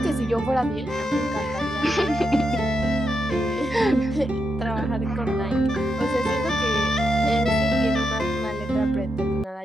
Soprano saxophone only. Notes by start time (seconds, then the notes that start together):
Already playing: D5
0.88 C5
1.59 D5
2.08 F5
2.57 E5
3.07 D5
3.30 C5
5.69 D5
5.77 C5
6.49 D5
6.98 F5
7.46 E5
7.95 D5
8.20 C5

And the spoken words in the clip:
que si yo fuera Diel, a mí me encantaría eh, trabajar con Nike. O sea, siento que ese tiene una, letra predeterminada